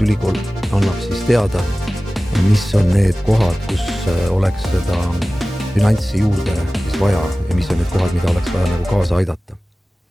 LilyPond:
<<
  \new Staff \with { instrumentName = "Marimba" } { \time 4/4 \key g \minor \tempo 4 = 157 r8 g'16 r4 r16 g'16 r16 bes'16 bes'16 r4 | r2. d''16 c''16 r8 | r4. r16 f''16 r8 d''16 r8. g''16 g''16 | r2. d''16 c''16 r8 |
r8 g'16 r4 r16 g'16 r16 bes'16 bes'16 r4 | r2. d''16 c''16 r8 | }
  \new Staff \with { instrumentName = "Supersaw synth" } { \time 4/4 \key g \minor <bes f' a' d'' f''>8 <bes f' a' d'' f''>4~ <bes f' a' d'' f''>16 <bes f' a' d'' f''>8 <bes f' a' d'' f''>16 r16 <bes f' a' d'' f''>16 <bes f' a' d'' f''>8. <bes f' a' d'' a''>16 | <bes g' a' c'' f''>8 <bes g' a' c'' f''>4~ <bes g' a' c'' f''>16 <bes g' a' c'' a''>16 <bes g' a' c'' f''>8 <bes g' a' c'' a''>16 r16 <bes g' a' c'' f''>4~ | <bes g' a' c'' f''>8 <bes g' a' c'' f''>4~ <bes g' a' c'' f''>16 <bes g' a' c'' f''>8 <bes g' a' c'' f''>16 <bes g' a' c'' f''>16 <bes g' a' c'' f''>16 r8 <bes g' a' c'' a''>8 | <c' ees' bes' d'' f''>8 <c' ees' bes' d'' f''>4~ <c' ees' bes' d'' f''>16 <c' ees' bes' d'' a''>16 <c' ees' bes' d'' f''>8 <c' ees' bes' d'' a''>16 r16 <c' ees' bes' d'' f''>4~ |
<c' ees' bes' d'' f''>8 <c' ees' bes' d'' f''>4~ <c' ees' bes' d'' f''>16 <c' ees' bes' d'' f''>8 <c' ees' bes' d'' f''>16 <c' ees' bes' d'' f''>16 <c' ees' bes' d'' f''>16 r8 <c' ees' bes' d'' a''>8 | <c' g' a' ees'' f''>8 <c' g' a' ees'' f''>4~ <c' g' a' ees'' f''>16 <c' g' a' ees'' a''>16 <c' g' a' ees'' f''>8 <c' g' a' ees'' a''>16 r16 <c' g' a' ees'' f''>4 | }
  \new Staff \with { instrumentName = "Analog synth bass" } { \clef bass \time 4/4 \key g \minor bes,,1 | g,,1~ | g,,1 | c,1~ |
c,1 | f,,1 | }
  \new DrumStaff \with { instrumentName = "Drums" } \drummode { \time 4/4 hh8 hh16 sn16 hh8 <hho bd sn>8 <hh sn>8 hh8 hh8 <hh bd>8 | <hh bd>8 hh16 sn16 hh8 <hho bd sn>8 <hh sn>8 <hh sn>8 hh8 <hh bd>8 | hh8 hh16 sn16 hh8 <hho bd sn>8 <hh sn>8 hh8 hh8 <hh bd>8 | <hh bd>8 hh16 sn16 hh8 <hho bd sn>8 <hh sn>8 <hh sn>8 hh8 <hh bd>8 |
hh8 hh16 sn16 hh8 <hho bd sn>8 <hh sn>8 hh8 hh8 <hh bd tommh>16 toml16 | <cymc hh bd>8 hh16 sn16 hh8 <hho bd sn>8 <hh sn>8 <hh sn>8 hh8 <hh bd>8 | }
>>